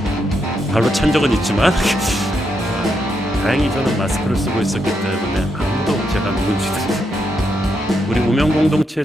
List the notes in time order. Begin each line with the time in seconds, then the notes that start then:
0.06 G1 G2 D3, kick, closed hi-hat
0.18 G1 G2 D3
0.30 G1 G2 D3, kick, closed hi-hat
0.42 F1 F2 C3
0.55 G1 G2 D3, closed hi-hat
0.69 G1 G2 D3
0.81 G2 G3 D4 G4, snare, closed hi-hat
1.08 closed hi-hat
1.19 A#1 A#2 F3
1.32 F2 F3 C4, kick, closed hi-hat
1.43 G1 G2 D3
1.56 F1 F2 C3 F3, kick, closed hi-hat
1.81 C2 C3 G3 C4, snare, closed hi-hat
2.06 G1 G2 D3 G3, kick, closed hi-hat
2.31 F1 F2 C3, kick, closed hi-hat
2.43 G1 G2 D3
2.56 A#1 A#2 F3 A#3, closed hi-hat
2.82 F1 F2 C3, snare, closed hi-hat
2.94 C2 C3 G3
3.07 G1 G2 D3 G3, closed hi-hat
3.32 G1 G2 D3 G3, kick, closed hi-hat
3.60 kick, closed hi-hat
3.70 D2 D3 A3
3.83 G1 G2 D3, snare, closed hi-hat
4.10 G1 G2 D3, kick, closed hi-hat
4.21 G1 G2 D3
4.34 G1 G2 D3, kick, closed hi-hat
4.47 F1 F2 C3
4.59 G1 G2 D3, closed hi-hat
4.72 G1 G2 D3
4.84 G2 G3 D4 G4, snare, closed hi-hat
5.12 closed hi-hat
5.23 A#1 A#2 F3
5.35 G1 G2 D3, kick, closed hi-hat
5.60 G1 G2 D3 G3, kick, closed hi-hat
5.85 G1 G2 D3, snare, closed hi-hat
5.97 A#1 A#2 F3 A#3
6.12 kick, closed hi-hat
6.37 G1 G2 D3 G3, kick, closed hi-hat
6.62 closed hi-hat
6.74 F1 F2 C3
6.87 G1 G2 D3, snare, closed hi-hat
6.99 muted picked electric bass stroke, muted overdriven electric guitar stroke, muted distorted electric guitar stroke
7.12 G1 G2 D3 G3, closed hi-hat
7.38 G1 G2 D3 G3, kick, closed hi-hat
7.64 kick, closed hi-hat
7.75 D2 D3 A3
7.88 G1 G2 D3, snare, closed hi-hat
8.13 G1 G2 D3, kick, closed hi-hat
8.25 G1 G2 D3
8.39 G1 G2 D3, kick, closed hi-hat
8.50 F1 F2 C3
8.63 G1 G2 D3, closed hi-hat
8.76 G1 G2 D3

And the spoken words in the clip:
발로 찬 적은 있지만 아, 다행히 저는 마스크를 쓰고 있었기 때문에 아무도 제가 누군지도 우리 우명 공동체